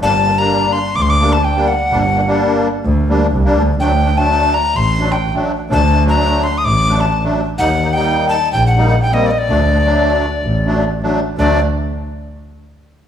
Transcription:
0.01 G1 G3 A#3 D4 A5
0.25 A#3 D4
0.38 G3 A#3 D4 A#5
0.72 C6
0.96 D2 D6
1.02 C6
1.10 D6
1.20 G3 A#3 D4
1.33 A5
1.44 G5
1.55 G3 A#3 D4
1.68 F#5
1.91 G1 G3 A#3 D4
2.15 A#3 D4
2.27 G3 A#3 D4
2.85 D2
3.09 G3 A#3 D4
3.31 C2
3.45 G3 A#3 D4
3.56 D2
3.80 D2 F#3 A3 D4 G5
4.04 A3 D4
4.16 F#3 A3 D4 A5
4.54 A#5
4.75 A1 C6
4.99 F#3 A3 D4
5.12 G5
5.34 F#3 A3 D4
5.69 D2 F#3 A3 D4 A5
5.93 A3 D4
6.05 F#3 A3 D4 A#5
6.43 C6
6.58 D#6
6.64 A1 D6
6.88 F#3 A3 D4
7.00 A5
7.23 F#3 A3 D4
7.58 D#2 G3 A#3 D#4 F#5
7.83 A#3 D#4
7.93 G3 A#3 D#4 G5
8.29 A5
8.52 A#1 G5
8.67 F#5
8.77 G3 A#3 D#4
8.88 F#5
9.02 G5
9.12 G3 A#3 C4 D#5
9.26 D5
9.31 D#5
9.38 D5
9.48 D2 F#3 A3 D4
9.72 A3 D4
9.85 F#3 A3 D4
10.43 A1
10.66 F#3 A3 D4
11.03 F#3 A3 D4
11.37 D2 F#3 A3 D4 D5

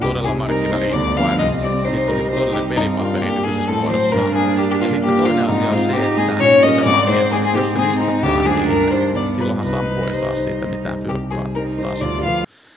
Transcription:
0.01 C2 G4
0.24 G3 C4 D#4 G#4
0.48 G3 C4 D#4 A#4
0.71 G3 C4 D#4 C5
0.93 D2 B3 D5
1.17 F3 B3 D4 F5
1.38 C2 C4 D#5
1.63 G3 C4 G4 D5
1.85 G3 C4 D#4 G4 C5
1.96 C5
2.08 G3 C4 G4 A#4
2.31 G3 C4 D#4 G4 C5
2.54 G3 C4 G4
2.76 G2 C4 D#4
2.99 G3 D4 F4 A#4
3.21 G3 A#3 D4 G4 A#4
3.43 G3 D4 G#4 A#4
3.67 A2 C4 A4
3.89 F#3 C4 C5
4.12 G2 D4 A#4
4.35 A#3 D4 G#4 A#4
4.57 A#3 D4 G4 A#4
4.71 G4
4.81 A#3 D4 F4 A#4
5.02 A#3 D4 G4 A#4
5.25 A#3 D4 F4 A#4
5.49 G#2 C4 D#4
5.71 G#3 C4 F4 C5
5.93 G#3 C4 D#4 G4 C5
6.17 G#3 C4 G#4 C5
6.40 A#2 C#4 C#5
6.62 G3 C#4 A#4 D#5
6.86 G#2 C4 D5
7.08 G#3 D#4 C5
7.31 G#3 D#4 G#4 C5
7.45 G#4
7.53 G#3 D#4 G4 C5
7.76 G#3 D#4 G#4 C5
7.99 G#3 D#4 C5
8.23 D2 D4 G4
8.45 G#3 F4 G#4 C5
8.68 G2 A#4
8.91 G3 D#4 C5
9.15 G2 B3 D5
9.39 G3 F4 B4
9.63 C2 D#4 B4
9.89 G3 D#4 C5
10.13 G3 D#4 C5
10.37 G3 D#4 C5
10.61 G3 D#4 C5
10.85 G3 D#4 C5
11.08 C2 G4
11.30 G3 D#4 G#4 C5
11.55 G3 D#4 A#4 C5
11.78 G3 D#4 C5
12.00 D2 F4 D5
12.24 F3 F4 B4 F5

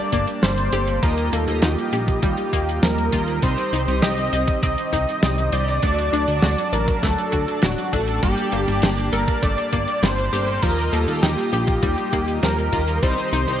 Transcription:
Already playing: G3 A#3 D4 G4 D5 A5
0.12 G1 A#3 D5, kick, closed hi-hat
0.27 closed hi-hat
0.43 G1 G3 C5, snare, closed hi-hat
0.58 closed hi-hat
0.73 G1 A#3 G4 A4 D5, closed hi-hat
0.88 closed hi-hat
1.03 D#2 F3 G3 A#3 D#4 F4 G4 A#4 D#5, kick, closed hi-hat
1.18 closed hi-hat
1.33 D#2 A#3 A4, closed hi-hat
1.48 D#2 A#3 F4 G4 D#5, closed hi-hat
1.62 D#2 D#4 G4, snare, closed hi-hat
1.79 closed hi-hat
1.93 A#1 G4, closed hi-hat
2.08 kick, closed hi-hat
2.22 D#2 G3 G4, kick, closed hi-hat
2.37 closed hi-hat
2.53 D#2 A#3, kick, closed hi-hat
2.69 closed hi-hat
2.83 D#2 F3 A#4, snare, closed hi-hat
2.98 closed hi-hat
3.12 D#2 A#3 F4 G4 D#5, kick, closed hi-hat
3.28 closed hi-hat
3.42 C2 D#3 G3 C4 D#4 G4 C5 D#5, kick, closed hi-hat
3.58 closed hi-hat
3.73 C2 D#4, closed hi-hat
3.88 C2 C4 D#4 G4 D#5, closed hi-hat
4.02 C2 G4 D#5, snare, closed hi-hat
4.18 closed hi-hat
4.33 C2 D#5, closed hi-hat
4.47 kick, closed hi-hat
4.63 C2 C4 D#5, kick, closed hi-hat
4.78 closed hi-hat
4.93 C2 D#4, kick, closed hi-hat
5.09 closed hi-hat
5.23 C2 G3, snare, closed hi-hat
5.38 closed hi-hat
5.52 C2 C4 D#4 G4 C5 D5 D#5, closed hi-hat
5.68 closed hi-hat
5.82 D2 F#3 A3 D4 F#4 D5 A5, kick, closed hi-hat
5.98 closed hi-hat
6.13 D2 D4, closed hi-hat
6.28 D2 F#3 D4 F#4 D5, closed hi-hat
6.42 D2 F#4, snare, closed hi-hat
6.58 closed hi-hat
6.73 A1 A#4 D5, closed hi-hat
6.88 kick, closed hi-hat
7.02 D2 A3 A4, kick, snare, closed hi-hat
7.18 closed hi-hat
7.32 D2 F#4, kick, closed hi-hat
7.48 closed hi-hat
7.62 D1 F#4, snare, closed hi-hat
7.78 closed hi-hat
7.93 A1 A3 D4 F#4 A4 D5, kick, closed hi-hat
8.08 closed hi-hat
8.23 G1 G3 A#3 G4 A4 D5, kick, closed hi-hat
8.38 closed hi-hat
8.52 G1 A#3, closed hi-hat
8.68 G1 A#3 G4 D5 A5, closed hi-hat
8.82 G1 D4, snare, closed hi-hat
8.98 closed hi-hat
9.12 G1 A4 A#4, closed hi-hat
9.28 kick, closed hi-hat
9.42 G1 A3 D5, kick, closed hi-hat
9.58 closed hi-hat
9.72 G1 A#3 D5, kick, closed hi-hat
9.88 closed hi-hat
10.02 G1 G3 C5, snare, closed hi-hat
10.18 closed hi-hat
10.33 G1 A#3 G4 A4 D5, closed hi-hat
10.48 closed hi-hat
10.62 D#2 F3 A#3 D#4 F4 G4 A#4 D#5, kick, closed hi-hat
10.79 closed hi-hat
10.92 D#2 A#3 A4, closed hi-hat
11.08 D#2 A#3 F4 G4 D#5, closed hi-hat
11.22 D#2 D#4 G4, snare, closed hi-hat
11.38 closed hi-hat
11.53 A#1 G4, closed hi-hat
11.67 kick, closed hi-hat
11.82 D#2 G3 G4, kick, closed hi-hat
11.98 closed hi-hat
12.13 D#2 A#3, kick, closed hi-hat
12.28 closed hi-hat
12.43 D#2 F3 A#4, snare, closed hi-hat
12.58 closed hi-hat
12.73 D#2 A#3 F4 G4 D#5, kick, closed hi-hat
12.88 closed hi-hat
13.03 C2 D#3 G3 C4 D#4 G4 C5 D#5, kick, closed hi-hat
13.18 closed hi-hat
13.33 C2 D#4, closed hi-hat
13.48 C2 C4 D#4 G4 D#5, closed hi-hat

